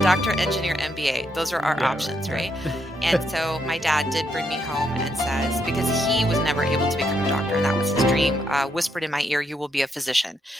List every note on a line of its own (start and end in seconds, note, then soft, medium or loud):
0.00 0.15 G1 medium
0.00 0.15 G2 medium
0.00 0.11 B4 medium
0.00 0.11 D5 medium
0.00 0.47 D6 loud
0.22 0.62 D2 medium
0.45 0.57 D4 medium
0.45 0.57 G4 medium
0.45 0.57 B4 medium
0.45 0.57 D5 medium
0.45 1.11 E5 medium
1.14 1.57 C2 soft
1.14 1.57 C3 soft
1.14 1.57 C4 soft
1.14 1.57 A4 soft
1.14 1.61 C5 soft
1.59 2.05 D2 medium
1.59 2.06 D3 soft
1.59 2.05 D4 soft
1.59 2.05 G4 soft
1.59 2.05 D5 medium
2.04 2.28 G2 medium
2.04 2.28 G3 soft
2.04 2.51 D4 soft
2.04 2.28 G4 medium
2.04 2.28 G5 medium
2.27 2.50 E2 medium
2.27 2.51 E3 medium
2.27 2.36 E4 medium
2.27 2.94 E5 medium
2.49 2.87 C2 soft
2.49 2.88 C3 soft
2.49 2.96 E4 soft
2.72 2.79 C4 soft
2.72 2.80 G4 soft
2.94 3.32 B1 medium
2.94 3.33 B2 soft
2.94 3.40 G4 medium
2.94 3.39 D5 medium
3.16 3.24 D4 soft
3.16 3.24 G4 soft
3.39 3.77 C2 medium
3.39 3.77 C3 soft
3.39 3.83 C5 medium
3.39 3.85 E5 medium
3.61 3.68 C4 soft
3.61 3.69 G4 soft
3.84 4.21 G1 medium
3.84 4.22 G2 soft
3.84 4.28 A4 medium
3.84 4.08 A5 medium
4.05 4.13 C4 medium
4.05 4.13 G4 medium
4.28 4.66 D2 medium
4.28 5.19 G4 medium
4.28 4.50 F5 loud
4.51 4.58 B3 soft
4.51 4.58 G4 medium
4.51 4.75 G5 medium
4.73 5.11 E1 medium
4.73 5.12 E2 medium
4.73 4.83 A5 medium
4.96 5.03 C4 medium
4.96 5.03 G4 medium
4.96 5.06 G5 medium
5.18 5.57 D2 medium
5.18 5.64 F4 medium
5.18 5.27 F5 loud
5.41 5.49 B3 medium
5.41 5.49 B4 medium
5.41 5.50 F5 loud
5.64 6.03 E1 loud
5.64 6.03 E2 medium
5.64 6.11 G4 medium
5.64 5.72 E5 medium
5.87 5.95 C4 medium
5.87 5.95 G4 medium
5.87 6.32 E5 loud
6.10 6.49 A1 loud
6.10 6.48 A2 medium
6.10 6.54 A4 medium
6.32 6.40 C4 medium
6.32 6.40 G4 medium
6.32 6.41 D5 loud
6.55 6.95 F1 medium
6.55 6.95 F2 medium
6.55 7.01 A4 loud
6.55 6.78 C5 loud
6.79 6.87 D4 medium
6.79 6.87 F4 medium
6.79 6.87 F5 loud
7.00 7.42 G1 medium
7.00 7.42 G2 medium
7.00 7.49 G4 loud
7.00 7.08 E5 loud
7.25 7.33 C4 medium
7.25 7.33 E4 medium
7.25 7.33 E5 loud
7.49 7.90 G1 medium
7.49 7.90 G2 medium
7.49 7.73 B4 medium
7.49 7.97 D5 medium
7.74 7.82 B3 medium
7.74 7.81 F4 medium
7.97 8.24 C2 loud
7.97 8.24 C3 loud
7.97 8.24 C4 medium
7.97 8.24 E4 medium
7.97 8.24 G4 medium
7.97 8.23 C5 loud
7.97 8.23 C5 medium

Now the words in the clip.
Doctor, engineer, MBA. Those are our Yeah, options, right? right. And so my dad did bring me home and says, because he was never able to become a doctor and that was his dream, uh, whispered in my ear, you will be a physician.